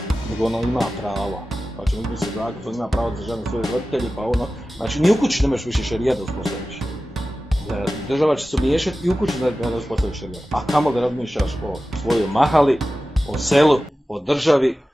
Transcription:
0.10 kick, floor tom, crash, tambourine
0.45 tambourine
0.63 floor tom
0.81 snare, tambourine
1.16 floor tom, tambourine
1.51 floor tom, tambourine
1.87 kick, tambourine
2.04 floor tom
2.22 snare, tambourine
2.93 kick, floor tom, tambourine
3.28 tambourine
3.46 floor tom
3.64 snare, tambourine
3.99 floor tom, tambourine
4.34 kick, floor tom, tambourine
4.70 tambourine
4.87 floor tom
5.04 snare, tambourine
5.40 kick
5.75 kick, floor tom, tambourine
6.10 tambourine
6.28 floor tom
6.45 snare, tambourine
6.81 floor tom, tambourine
7.16 floor tom, tambourine
7.51 kick, tambourine
7.70 floor tom
7.87 snare, tambourine
8.57 kick, floor tom, tambourine
8.93 tambourine
9.10 floor tom
9.28 snare, tambourine
9.63 floor tom, tambourine
9.98 kick, floor tom, tambourine
10.34 tambourine
10.51 floor tom
10.69 snare, tambourine
11.39 kick, floor tom, tambourine
11.75 tambourine
11.93 floor tom
12.10 snare, tambourine
12.46 floor tom, tambourine
12.81 floor tom, tambourine
13.16 kick, tambourine
13.34 floor tom
13.51 snare, tambourine

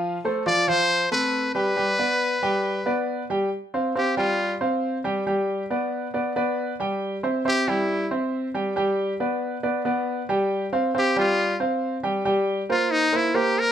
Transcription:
Already playing: F3 F4 F5
0.25 A3 A4 C5
0.46 F3 F4 D5 F5
0.68 F3 F4 C5 F5
1.12 A3 C4 A4 B4
1.55 G3 G4 B4 G5
1.76 G3 G4 G5
1.99 B3 B4 D5
2.43 G3 G4 G5
2.86 B3 B4 D5
3.30 G3 G4 G5
3.74 C4 C5 F5
3.95 C4 G4 C5 F5
4.17 G3 F4 G4 G5
4.61 C4 C5 F5
5.04 G3 G4 G5
5.27 G3 G4 G5
5.71 B3 B4 D5
6.14 B3 B4 D5
6.36 B3 B4 D5
6.80 G3 G4 G5
7.23 C4 C5 E5
7.45 C4 G4 C5 E5
7.68 G3 E4 G4 G5
8.11 C4 C5 E5
8.54 G3 G4 G5
8.76 G3 G4 G5
9.20 B3 B4 D5
9.63 B3 B4 D5
9.85 B3 B4 D5
10.29 G3 G4 G5
10.73 C4 C5 F5
10.95 C4 G4 C5 F5
11.16 G3 F4 G4 G5
11.60 C4 C5 F5
12.03 G3 G4 G5
12.25 G3 G4 G5
12.69 A#3 F4 A#4 C5
12.91 D#4
13.12 A#3 E4 A#4 C5
13.34 A#3 G4 A#4 C5
13.59 A#4

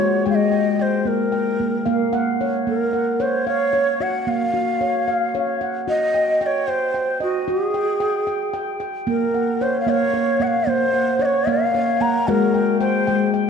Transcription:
Already playing: G#3 G4 C#5
0.00 F#4
0.26 G#3 G5
0.30 F5
0.35 D#5
0.52 G5
0.79 C5 G5
1.05 A#3 A#4
1.32 G5
1.60 A#3
1.86 A#3 F5
2.13 F5 F#5
2.41 C#5
2.67 A#3 A#4
2.93 F#5
3.20 C5 C#5
3.47 C#5 F5
3.73 C#5
4.00 F#4 F#5
4.27 A#3 F5
4.54 F#4
4.81 C#5
5.08 F5
5.35 C#5
5.61 F#5
5.88 F#4 D#5
6.14 G5
6.41 D#5 G5
6.46 C#5
6.68 C5 G5
6.94 G5
7.20 F#4 D#5
7.48 F#4 G#4
7.74 G5
8.00 G5
8.27 G5
8.53 G5
8.80 G5
9.07 A#3 A#4
9.34 F#5
9.61 C5 C#5
9.81 F5
9.86 A#3 C#5 F5
10.14 C#5
10.40 A#3 F#5
10.47 F5
10.67 A#3 C5
10.94 F#5
11.19 C#5 D#5
11.25 C#5
11.47 A#3 F5
11.74 C#5
12.01 A#3 F#5 A#5
12.28 G#3 F#4 A#4
12.54 G5
12.81 C5 G5
13.07 G#3 G5
13.34 G5

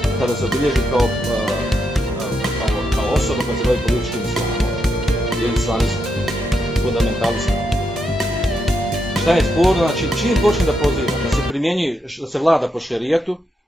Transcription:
Already playing: G2 D3 G3 A#3 F4 G4 A#4 D5 E5
0.03 G1 G2 A#3 F4 G4 A#4 D5, kick, closed hi-hat
0.28 closed hi-hat
0.40 G1
0.52 G1, cross-stick, closed hi-hat
0.63 A#3 F4 G4 D5
0.74 F1 A#3 F4 G4 D5, kick, closed hi-hat
1.00 G1 D5, kick, closed hi-hat
1.23 G1 A#3 F4 G4 D5, closed hi-hat
1.48 G1 C5, cross-stick, closed hi-hat
1.59 A#3 F4 G4 D5
1.72 G1, kick, closed hi-hat
1.95 C2 C3 A#3 E4 G4 A#4 C5, kick, closed hi-hat
2.20 A#4, closed hi-hat
2.32 C2, closed hi-hat
2.44 C2 A#4, cross-stick, closed hi-hat
2.55 A#3 E4 G4 C5
2.67 A#1 A#3 E4 G4 C5, kick, closed hi-hat
2.92 C2 G4, kick, closed hi-hat
3.15 C2 A#3 E4 G4 A#4 C5, kick, closed hi-hat
3.40 C2, cross-stick, closed hi-hat
3.51 A#3 E4 G4 C5
3.64 C2 C5, kick, closed hi-hat
3.88 A#1 A#2 D3 F3 A#3 F4 A4 D5, kick, closed hi-hat
4.12 A#4, closed hi-hat
4.24 A#1, closed hi-hat
4.36 A#1, cross-stick, closed hi-hat
4.48 A#3 F4 A4 D5
4.60 A1 A#3 F4 C#5 A5, kick, closed hi-hat
4.67 D5
4.84 A#1, kick, closed hi-hat
5.08 A#1 A#3 F4 A4 D5, kick, closed hi-hat
5.32 A#1 A4, cross-stick, closed hi-hat
5.44 A#3 F4 A4 D5
5.56 A#1, kick, closed hi-hat
5.80 G1 G2 G3 A#3 F4 G4 A#4 D5, kick, closed hi-hat
6.04 C5, closed hi-hat
6.16 G1
6.28 G1 A#4, cross-stick, closed hi-hat
6.40 A#3 F4 G4 D5
6.51 F1 A#3 F4 G4 A#4 D5, kick, closed hi-hat
6.76 G1, kick, closed hi-hat
7.00 G1 A#3 F4 G4 C5 D5, kick, closed hi-hat
7.24 G1 D5, cross-stick, closed hi-hat
7.35 A#3 F4 G4 D5
7.48 G1 F5, kick, closed hi-hat
7.72 G1 G2 A#3 F4 G4 D5, kick, closed hi-hat
7.96 E5, closed hi-hat
8.08 G1
8.20 G1, cross-stick, closed hi-hat
8.32 A#3 F4 G4 F5
8.44 F1 A#3 F4 G4 D5, kick, closed hi-hat
8.52 D5
8.56 closed hi-hat
8.68 G1 F5, kick, closed hi-hat
8.92 G1 A#3 F4 G4 D5, closed hi-hat
9.16 G1 C5, cross-stick, closed hi-hat
9.28 A#3 F4 G4 D5
9.40 G1, kick, closed hi-hat
9.64 C2 C3 A#3 E4 G4 A#4 C5, kick, closed hi-hat
9.88 A#4, closed hi-hat
10.00 C2
10.12 C2, cross-stick, closed hi-hat
10.24 A#3 E4 G4 C5
10.35 A#1 A#3 E4 G4 A#4 D5, kick, closed hi-hat
10.49 closed hi-hat
10.60 C2, kick, closed hi-hat
10.84 C2 A#3 E4 G4 D5, kick, closed hi-hat
11.08 C2, cross-stick, closed hi-hat
11.20 A#3 E4 G4 C5
11.32 C2 G4, kick, closed hi-hat

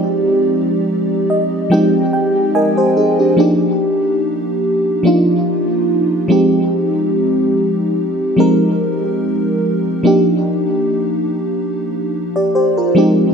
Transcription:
Already playing: F3 G#3 C4 D#4 G4 D5
1.30 D#5
1.70 F3 G#3 C4 D#4 G4 G5
2.13 G5
2.55 A#4 D#5 G#5
2.77 G4 C5
2.97 D#4 G#4
3.19 D4 G4
3.37 F3 A#3 D4 D#4 G4
5.03 F3 A#3 D4 D#4 F4
6.28 F3 G#3 C4 D#4 G4
8.36 F3 G#3 C4 D#4 A#4
10.03 F3 A#3 D4 D#4 G4
12.36 G4 D5
12.55 G4 C5
12.77 F4 A#4
12.95 F3 G#3 C4 D#4 G4

